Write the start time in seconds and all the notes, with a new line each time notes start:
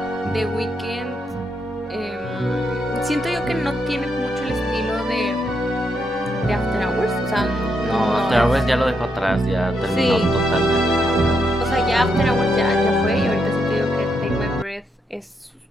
Already playing: F#1 F#2 F#3 A#3 C#4 A#4 C#5 F#5
0.26 F#1 F#2 A#3 A#4
0.81 C#4 C#5
1.34 F#1 F#2 A#3 A#4
1.87 F#3 C#4 A#4 C#5 F#5
2.23 B2
2.27 B3
2.32 D4
2.36 D4 B4
2.40 B1 B2 B3 B4
2.93 D4 C#5 D5
3.46 B1 B2 B3 B4 D5
3.96 G3 D4 B4 D5 G5
4.47 B1 B2 A3 B3 B4 C#5 A5
4.95 D4 D5 B5
4.99 B3 B5
5.45 B1 B2 F#3 B3 D4 B4 C#5 F#5
5.93 G3 C#4 D4 B4 D5 G5
6.25 B2
6.30 A3
6.34 F#4
6.38 B1 A4 B4 F#5
6.43 B2 F#3 A3 B3 A4 B4 F#5
6.91 B3 B4 D#5
7.37 B1 B2 D#3 A3 B3 F#4 A4 B4 D#5
7.85 B3 A4 B4
8.32 B1 B2 A3 F#4 A4
8.81 B3 G4 B4
9.28 B1 B2 A3 A4
9.74 E3 B3 G4 B4 E5
10.05 E2
10.10 G3
10.14 E4
10.19 E1 G3 B3 G4 B4
10.23 E2 G3 G4
10.70 B3 E4 A4
11.18 E1 E2 G3 G4
11.65 F#3 B3 E4 A4 F#5
11.98 E2
12.02 G3
12.07 E4
12.11 C#4 C#5 G5
12.15 E1 E2 G3 E4 G4 B4 G5
12.66 C#4 E4
13.00 F#2
13.04 F#3
13.09 E4
13.13 F#2 A#4 C#5
13.17 F#1 C#3 E3 A#3 C#4 E4 A#4 C#5
13.73 A#3 F#4
14.11 B2
14.16 F#3
14.20 D4
14.25 B4
14.29 B1 B2 C#3 D3 F#3 B3 D4 E4 F#4 C#5
14.38 B2
14.47 B2
14.56 B2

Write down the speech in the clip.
The Weeknd, em, siento yo que no tiene mucho el estilo de, de After Hours. O sea, no, After Hours ya lo dejó atrás, ya terminó totalmente con After Hours. O sea, ya After Hours ya, ya fue y ahorita siento yo que Take My Breath es